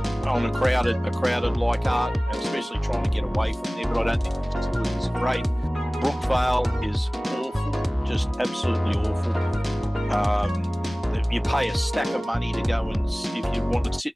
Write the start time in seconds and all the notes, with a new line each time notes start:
Already playing: G#1 C#5 F5 B5 D#6
0.04 G#3 B3 D#4 F4, snare, closed hi-hat
0.23 G#1, closed hi-hat
0.34 G#3 A#3 C#4 F4 A#4
0.53 A#4, closed hi-hat
0.64 G#4 A#5 C#6, kick, closed hi-hat
0.83 F2 C#5, closed hi-hat
1.13 closed hi-hat
1.25 snare, closed hi-hat
1.43 A#1 G#3 A#3 C#4 F4
1.55 kick
1.73 closed hi-hat
1.84 A#1 G#3 A#3 C#4 F4 A#4, kick, closed hi-hat
2.15 kick
2.33 G#3 A#3 C#4 F4, snare, closed hi-hat
2.36 closed hi-hat
2.39 closed hi-hat
2.42 snare, closed hi-hat
2.44 G#3 A#3 C#4 F4, closed hi-hat
2.49 closed hi-hat
2.54 closed hi-hat
2.58 closed hi-hat
2.63 closed hi-hat
2.75 G#1
2.93 F#3 A#3 C#4 F4, snare, closed hi-hat
3.05 D#1 F#3 D#5, kick, closed hi-hat
3.35 kick
3.53 closed hi-hat
3.64 snare, closed hi-hat
3.83 F#1 F#3 A#3 C#4 F4, closed hi-hat
3.95 snare
4.13 kick, closed hi-hat
4.21 closed hi-hat
4.24 F#3 A#3 C#4 F#4, closed hi-hat
4.31 closed hi-hat
4.35 closed hi-hat
4.43 snare
4.55 F#3 A#3 C#4 F4 A#4
4.73 A#1 A#4, closed hi-hat
4.85 F#3 A#3 C#4 F4, snare, closed hi-hat
5.03 A#1, closed hi-hat
5.15 A#3 B3 D#4 F#4 A#4
5.34 A#4, closed hi-hat
5.45 G#4 F#5 B5, kick, closed hi-hat
5.63 D#2
5.75 G#4
5.93 G#4, closed hi-hat
6.05 snare, closed hi-hat
6.23 G#1 A#3 B3 D#4 F#4, closed hi-hat
6.35 kick
6.53 closed hi-hat
6.65 F#1 A#3 B3 D#4 F#4 A#4, kick, closed hi-hat
6.95 kick
7.13 A#3 B3 D#4 F#4, snare, closed hi-hat
7.25 A#3 B3 D#4 F#4, snare, closed hi-hat
7.43 closed hi-hat
7.54 G#1 C#5
7.73 G#3 B3 D#4 F4 C#5, snare, closed hi-hat
7.85 C#2 C#5 F5 D#6, kick, closed hi-hat
8.15 kick
8.34 closed hi-hat
8.45 snare, closed hi-hat
8.63 F2 G#3 B3 D#4 F4, closed hi-hat
8.75 snare
8.93 kick, closed hi-hat
9.04 G#3 B3 D#4 G#4, closed hi-hat
9.23 snare
9.31 snare
9.35 G#3 B3 D#4 F4 A#4, snare
9.41 snare
9.45 snare
9.53 G#1 A#4, closed hi-hat
9.64 G#3 B3 D#4 F4, snare, closed hi-hat
9.83 G#1, closed hi-hat
9.95 G#3 A#3 C#4 F4 A#4
10.13 A#4, closed hi-hat
10.24 G#4 A#5 C#6, kick, closed hi-hat
10.43 F2 C#5, closed hi-hat
10.49 closed hi-hat
10.55 closed hi-hat
10.64 closed hi-hat
10.73 closed hi-hat
10.84 snare, closed hi-hat
11.03 A#1 G#3 A#3 C#4 F4, closed hi-hat
11.15 kick
11.24 closed hi-hat
11.45 A#1 G#3 A#3 C#4 F4 A#4, kick, closed hi-hat
11.63 closed hi-hat
11.69 snare
11.75 kick
11.93 G#3 A#3 C#4 F4, snare, closed hi-hat
12.05 G#3 A#3 C#4 F4, snare, closed hi-hat
12.23 closed hi-hat
12.34 A#1
12.53 F#3 A#3 C#4 F4, snare, closed hi-hat
12.64 D#1 F#3 D#5, kick, closed hi-hat
12.95 kick
13.13 closed hi-hat
13.24 snare, closed hi-hat
13.43 F#1 F#3 A#3 C#4 F4, closed hi-hat
13.54 snare, open hi-hat
13.73 kick, closed hi-hat
13.84 F#3 A#3 C#4 F#4, closed hi-hat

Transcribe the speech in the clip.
on a crowded a crowded Leichhardt, and especially trying to get away from there. But I don't think the facilities are great. Brookvale is awful, just absolutely awful. Um, that you pay a stack of money to go and if you want to sit